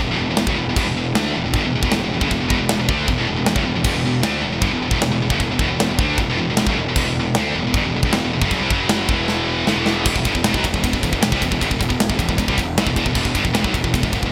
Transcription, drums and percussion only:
0.37 snare, china
0.47 kick
0.76 kick, crash, china
1.15 snare, china
1.54 kick, china
1.83 kick
1.91 snare, china
2.21 kick
2.31 kick, china
2.50 kick
2.69 snare, china
2.89 kick
3.08 kick, china
3.46 snare, china
3.56 kick
3.84 kick, china, crash
4.23 snare, china
4.62 kick, china
4.91 kick
5.02 snare, china
5.30 kick
5.40 kick, china
5.59 kick
5.80 snare, china
5.99 kick
6.18 kick, china
6.57 snare, china
6.67 kick
6.96 kick, crash, china
7.35 snare, china
7.74 kick, china
8.03 kick
8.13 snare, china
8.42 kick
8.51 kick, china
8.70 kick
8.89 snare, china
9.09 kick
9.28 snare
9.67 snare
9.86 snare
10.05 kick, crash
10.16 kick
10.25 kick, ride
10.35 kick
10.44 snare, ride
10.54 kick
10.64 kick, ride
10.74 kick
10.84 kick, ride
10.93 kick
11.03 kick, ride
11.13 kick
11.22 snare, ride
11.32 kick
11.42 kick, ride
11.52 kick
11.61 kick, ride
11.71 kick
11.81 kick, ride
11.90 kick
12.00 snare, ride
12.10 kick
12.19 kick, ride
12.29 kick
12.38 kick, ride
12.48 kick
12.58 kick, ride
12.78 snare, ride
12.87 kick
12.96 kick, ride
13.06 kick
13.15 kick, crash
13.25 kick
13.35 kick, ride
13.45 kick
13.55 snare, ride
13.64 kick
13.74 kick, ride
13.84 kick
13.94 kick, ride
14.03 kick
14.13 kick, ride
14.23 kick

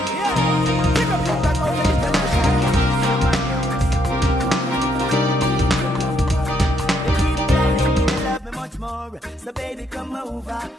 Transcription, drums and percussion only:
0.07 closed hi-hat
0.25 closed hi-hat
0.36 closed hi-hat
0.66 closed hi-hat
0.84 kick, closed hi-hat
0.96 snare, clap, closed hi-hat
1.26 closed hi-hat
1.43 kick, closed hi-hat
1.55 closed hi-hat
1.85 kick, snare, closed hi-hat
2.03 closed hi-hat
2.14 snare, clap, closed hi-hat
2.33 kick
2.44 kick, closed hi-hat
2.62 closed hi-hat
2.74 kick, closed hi-hat
3.03 closed hi-hat
3.21 kick, closed hi-hat
3.33 snare, clap, closed hi-hat
3.63 closed hi-hat
3.81 kick, closed hi-hat
3.92 kick, closed hi-hat
4.22 kick, snare, closed hi-hat
4.41 closed hi-hat
4.52 snare, clap, closed hi-hat
4.82 closed hi-hat
5.00 closed hi-hat
5.11 closed hi-hat
5.41 closed hi-hat
5.59 kick, closed hi-hat
5.71 snare, clap, closed hi-hat
6.00 closed hi-hat
6.19 kick, closed hi-hat
6.30 kick, closed hi-hat
6.60 kick, snare, closed hi-hat
6.78 closed hi-hat
6.89 snare, clap, closed hi-hat
7.08 kick
7.19 kick, closed hi-hat
7.37 closed hi-hat
7.49 kick, closed hi-hat
7.79 closed hi-hat
7.96 kick, closed hi-hat
8.08 snare, clap, closed hi-hat

